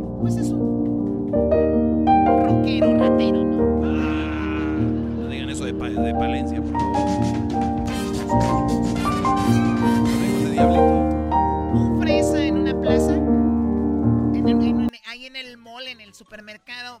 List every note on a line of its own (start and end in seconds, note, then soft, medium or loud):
0.00 1.32 A#1 medium
0.00 0.17 A#2 soft
0.00 0.40 D3 soft
0.00 0.98 G3 medium
0.00 0.60 A#3 medium
0.00 1.35 G4 medium
0.00 1.35 A#4 medium
0.00 0.94 D5 medium
0.00 1.38 D#5 medium
0.00 1.38 G5 medium
0.20 1.32 A#2 medium
0.40 0.78 D3 soft
0.60 1.34 A#3 medium
0.79 1.15 D3 soft
0.98 1.34 G3 medium
1.17 1.35 D3 soft
1.33 3.56 D#2 medium
1.33 1.52 G4 medium
1.33 1.52 A#4 medium
1.33 1.52 D5 medium
1.51 1.91 D#3 medium
1.51 2.62 G4 medium
1.51 2.26 A#4 medium
1.51 2.10 D#5 loud
1.73 2.83 A#3 medium
1.92 2.27 D#3 medium
2.07 3.20 G3 medium
2.07 2.28 G5 loud
2.26 2.65 D#3 medium
2.26 3.37 A#4 medium
2.26 2.99 C5 medium
2.26 2.85 F5 loud
2.48 4.73 A#2 medium
2.66 3.02 D#3 soft
2.82 3.98 A#3 medium
2.82 3.00 D#5 loud
3.01 3.41 D#3 soft
3.01 3.59 G4 medium
3.01 3.61 C5 medium
3.22 4.36 G3 medium
3.42 3.79 D#3 soft
3.58 5.93 D#2 medium
3.58 5.53 G4 medium
3.58 5.52 A#4 medium
3.80 4.18 D#3 medium
3.99 5.16 A#3 medium
4.20 4.56 D#3 medium
4.38 5.56 G3 soft
4.58 4.96 D#3 soft
4.77 5.94 A#2 medium
4.98 5.36 D#3 soft
5.18 5.96 A#3 soft
5.37 5.76 D#3 soft
5.58 5.97 G3 medium
5.78 5.97 D#3 soft
5.96 8.28 D#2 medium
5.96 6.15 A#4 soft
5.96 6.15 D5 soft
5.96 6.18 F5 medium
6.15 6.56 D3 soft
6.15 7.32 A#4 soft
6.15 6.95 D5 soft
6.15 6.78 G5 medium
6.38 7.54 A#3 soft
6.57 6.96 D3 soft
6.75 7.93 G3 soft
6.75 6.96 A#5 medium
6.95 7.34 D3 soft
6.95 8.09 D5 medium
6.95 7.56 G#5 medium
7.17 9.41 A#2 medium
7.36 7.74 D3 soft
7.54 8.68 A#3 medium
7.54 7.90 G5 medium
7.75 8.12 D3 soft
7.94 9.06 G3 medium
8.13 8.50 D3 medium
8.29 10.55 A#1 medium
8.29 9.40 D5 medium
8.29 8.49 G5 medium
8.29 8.50 A#5 medium
8.49 8.88 D3 medium
8.49 9.25 G5 medium
8.49 9.08 C6 medium
8.69 9.81 A#3 medium
8.89 9.24 D3 soft
9.05 10.20 G3 soft
9.05 9.25 D6 loud
9.25 9.63 D3 soft
9.25 10.37 G5 medium
9.25 9.84 C6 loud
9.45 10.56 A#2 medium
9.65 10.01 D3 medium
9.82 10.56 A#3 medium
9.82 10.18 A#5 medium
10.02 10.39 D3 medium
10.21 10.58 G3 medium
10.40 10.58 D3 medium
10.57 12.84 D#2 medium
10.57 10.76 A#4 medium
10.57 10.76 C5 medium
10.57 10.77 F5 loud
10.75 11.12 D#3 medium
10.75 11.86 A#4 medium
10.75 11.86 C5 medium
10.75 11.32 G5 loud
10.96 12.09 A#3 medium
11.14 11.51 D#3 medium
11.32 12.47 G3 medium
11.32 12.45 G5 medium
11.32 12.11 A#5 loud
11.53 11.89 D#3 medium
11.71 12.85 A#2 medium
11.91 12.28 D#3 medium
12.09 12.86 A#3 medium
12.09 12.84 G4 medium
12.09 12.84 A#4 medium
12.09 12.90 D5 medium
12.29 12.67 D#3 medium
12.48 12.87 G3 medium
12.68 12.87 D#3 medium
12.86 14.89 D#2 medium
12.86 14.42 G4 medium
12.86 14.42 A#4 medium
12.86 14.41 D#5 medium
13.08 13.44 D3 medium
13.27 14.43 A#3 medium
13.46 13.82 D3 medium
13.65 14.86 G3 medium
13.83 14.21 D3 medium
14.03 14.89 A#2 medium
14.23 14.65 D3 medium
14.44 14.89 A#3 medium
14.66 14.89 D3 medium